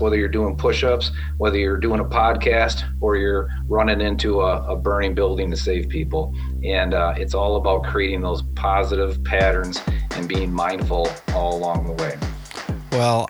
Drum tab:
HH |----------------|----------------|----------------|----------------|
SD |----------------|----------------|----------------|----------------|
BD |----------------|----------------|----------------|----------------|

HH |----------------|xxoxxxoxxxoxxxox|xxoxxxoxxxoxxxox|
SD |----------------|o--o--o-o-----o-|o-----o-o--o--o-|
BD |----------------|o---o---o---o---|o---o---o---o---|